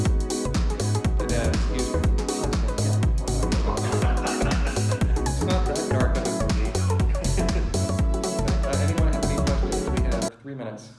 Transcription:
Already playing: C#4 F#4 B4 D#5
0.05 G#3 B3 D#4 F#4, kick, closed hi-hat
0.20 closed hi-hat
0.29 G#3 B3 D#4 F#4, open hi-hat
0.45 G#1 B4, closed hi-hat, low conga
0.54 kick, snare, closed hi-hat
0.70 G#4, closed hi-hat
0.80 G#2 F#4, open hi-hat
0.95 G#4, closed hi-hat
1.05 B1 F#4, kick, closed hi-hat
1.19 G#3 B3 D#4 F#4 B4, closed hi-hat
1.29 G#1 G#3 B3 D#4 F#4, open hi-hat, low conga
1.44 D#2, closed hi-hat, high conga
1.54 G#1, kick, snare, closed hi-hat
1.69 G#3 B3 D#4 B4
1.79 F#4, open hi-hat
1.94 D#2 G#3 B3 D#4 G#4 B4
2.03 G#1 G#3 B3 F#4, kick, closed hi-hat
2.18 G#4, snare, closed hi-hat
2.28 G#3 B3 D#4 F#4, open hi-hat
2.44 G#1 G#4, closed hi-hat, low conga
2.53 F#4, kick, snare, closed hi-hat
2.68 B4, closed hi-hat
2.78 G#2, open hi-hat
2.93 closed hi-hat
3.03 kick, closed hi-hat
3.18 closed hi-hat
3.28 G#1 F#4, open hi-hat, low conga
3.42 G#3 B3 D#4 F#4 B4, closed hi-hat, high conga
3.52 kick, snare, closed hi-hat
3.68 F#1 G#4
3.77 G#2 G#3 B3 D#4 F#4, open hi-hat
3.92 G#2 G#3 B3 D#4 F#4 G#4, open hi-hat
4.02 G#3 B3 D#4 F#4, kick, closed hi-hat
4.17 B4, closed hi-hat
4.26 G#3 B3 D#4 F#4, open hi-hat
4.42 G#1, closed hi-hat, low conga
4.51 kick, snare, closed hi-hat
4.67 open hi-hat
4.76 G#2 F#4, open hi-hat
4.91 B4, closed hi-hat
5.01 B1, kick, closed hi-hat
5.16 G#3 B3 D#4 F#4 G#4, closed hi-hat
5.26 G#5, open hi-hat, low conga
5.41 G#2 G#3 B3 D#4 F#4 G#4, closed hi-hat, high conga
5.50 G#3 D#4 G#4 B5, kick, snare, closed hi-hat
5.66 F#4, closed hi-hat
5.75 G#3 B3 D#4 F#4, open hi-hat
5.91 G#2 G#5
6.00 F#1 F#3 A3 C#4 E4, kick, closed hi-hat
6.14 F#4 E5, snare, closed hi-hat
6.25 F#3 A3 C#4 E4 F#4, open hi-hat
6.29 B4
6.40 F#1 C#5, closed hi-hat, low conga
6.49 kick, snare, closed hi-hat
6.65 F#4, closed hi-hat
6.75 F#2 F#4, open hi-hat
6.90 A4, closed hi-hat
7.00 F#4, kick, closed hi-hat
7.15 C#5, closed hi-hat
7.24 F#1, open hi-hat, low conga
7.39 F#3 A3 C#4 E4, closed hi-hat, high conga
7.49 kick, snare, closed hi-hat
7.64 E1
7.74 F#2 F#3 A3 C#4 E4 F#4, open hi-hat
7.89 F#2 F#3 A3 C#4 E4 C#5, open hi-hat
7.98 F#3 A3 C#4 E4, kick, closed hi-hat
8.14 F#4, closed hi-hat
8.23 F#3 A3 C#4 E4 F#4, open hi-hat
8.39 F#1 A4, closed hi-hat, low conga
8.48 F#4, kick, snare, closed hi-hat
8.63 C#5, closed hi-hat
8.73 F#2, open hi-hat
8.88 closed hi-hat
8.98 A1, kick, closed hi-hat
9.13 F#3 A3 C#4 E4, closed hi-hat
9.22 F#1 F#3 A3 C#4 E4 F#4, open hi-hat, low conga
9.38 C#2 C#5, closed hi-hat, high conga
9.47 F#1, kick, snare, closed hi-hat
9.60 F#3 A3 C#4 F#4 G#4 F#5
9.72 F#4, open hi-hat
9.87 C#2 F#3 A3 C#4 F#4 A4
9.97 F#1 F#3 A3 C#4 E4 F#4, kick, closed hi-hat
10.12 C#5, snare, closed hi-hat
10.21 F#3 A3 C#4 E4, open hi-hat

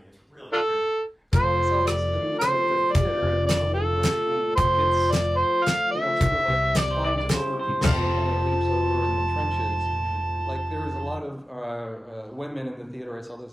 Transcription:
0.53 D4 F4 A4
1.32 F1 F2 C3 F3 A3 C4 F4 C5, kick, closed hi-hat
1.86 F3 A3 C4 F4 D5, cross-stick, closed hi-hat
2.39 F3 A3 C4 C5, cross-stick, closed hi-hat
2.44 F4
2.93 F1 F3 A3 D4 F4 D5, kick, closed hi-hat
3.22 F1
3.47 F3 A3 D5, snare, closed hi-hat
3.51 D4 F4
3.74 A4
4.02 F3 A3 D4 F4, snare, closed hi-hat
4.29 A3 D4 F4
4.56 F1 F2 C3 F3 A3 C4 F4 C5, kick, closed hi-hat
5.11 F3 A3 C4 F4 D5, snare, closed hi-hat
5.37 C5
5.64 F3 A3 F5, snare, closed hi-hat
5.69 C4
5.92 C4 F4 E5
5.96 F3 A3
6.21 C2 C3 G3 C4 E4 G4, kick, closed hi-hat
6.48 C2
6.75 G3 C4 E4 D5, snare, closed hi-hat
6.79 G4 D5
6.91 C5
7.04 D5
7.18 D5
7.29 G3 C4 E4 C5, snare, closed hi-hat
7.33 G4
7.59 C5
7.81 F1 F2 C3 D5 F5 A5, snare, floor tom, china
7.85 F3 C5
7.90 A3 C4
7.94 F4

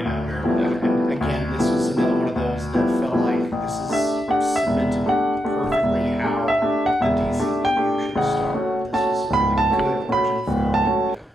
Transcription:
0.06 D2
0.44 F3 G3 A3 B3 E4
0.82 F3 G3 A3 B3 E4
1.21 D2
1.59 F3 G3 A3 B3 E4
1.96 F3 G3 A3 B3 E4
2.36 D2
2.74 F3 G3 A3 B3 E4
3.12 F3 G3 A3 B3 E4
3.52 A1
3.89 A3 D4 G4 E5
4.28 A3 D4 G4 F#5
4.56 E5
4.67 E1
5.06 A3 D4 G4 F#5
5.44 A3 D4 G4
5.72 E5
5.83 E1
6.23 A3 D4 G4
6.48 E5
6.62 A3 D4 G4
6.86 F#5
7.01 E1 E5
7.39 A3 D4 G4
7.65 G5
7.76 A3 D4 G4
8.15 A1 C#3 F#5
8.54 A3 C#4 F#4
8.93 A3 C#4 F#4 A5
9.31 C#1 B5
9.58 A5
9.71 A3 C#4 F#4
10.09 A3 C#4 F#4 B5
10.48 C#1
10.74 A5
10.85 A3 C#4 F#4

